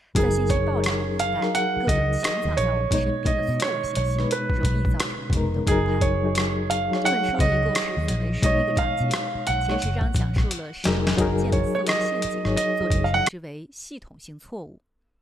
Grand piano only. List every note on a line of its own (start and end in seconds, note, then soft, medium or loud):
0.16 0.51 G#4 medium
0.50 1.21 C#5 medium
1.20 1.54 F5 medium
1.55 1.86 F#5 medium
1.88 2.22 D#5 medium
2.23 2.58 D#5 medium
2.57 3.28 C#5 medium
3.27 3.61 D#5 medium
3.62 3.95 C#5 medium
3.97 4.31 C#5 medium
4.32 5.30 B4 medium
5.68 6.03 G#4 medium
6.02 6.66 C#5 medium
6.70 7.05 F5 medium
7.05 7.32 F#5 loud
7.34 7.39 F5 medium
7.40 8.42 D#5 medium
8.44 8.79 D#5 medium
8.79 9.49 F5 medium
9.47 10.80 F#5 medium
11.53 11.73 C#5 medium
11.75 11.80 C#5 medium
11.88 12.55 D#5 medium
12.56 13.05 D#5 medium
13.04 13.13 F5 medium
13.14 13.29 F#5 loud